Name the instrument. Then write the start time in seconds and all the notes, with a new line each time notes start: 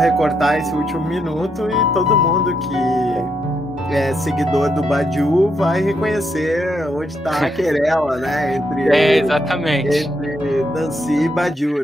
harp
Already playing: D2 C#4 F#5
0.09 F#3
0.41 C#4 A5
0.74 E4
1.05 C#4
1.38 F#3
1.71 B1 B5
2.05 D3 B5
2.39 C#4
2.73 F#4 F#5
3.07 C#4
3.43 D3
3.77 F#2 A5
4.12 E3
4.30 F#5
4.47 C#4 E5
4.83 F#4 E5
5.20 C#4
5.58 E3 B4
5.92 E2 E3 E4
5.97 G4 C#5
7.15 C#5
7.87 E5
8.25 B1 F#5
8.43 C#4
8.62 B3
8.80 C#4
8.98 D3 E5
9.16 C#4
9.33 D3 D5
9.51 C#4
9.68 D3
9.86 C#4
10.04 D3
10.23 C#4
10.40 A1 C#5
10.58 B3
10.78 A3
10.97 B3
11.17 E3 B4
11.37 B3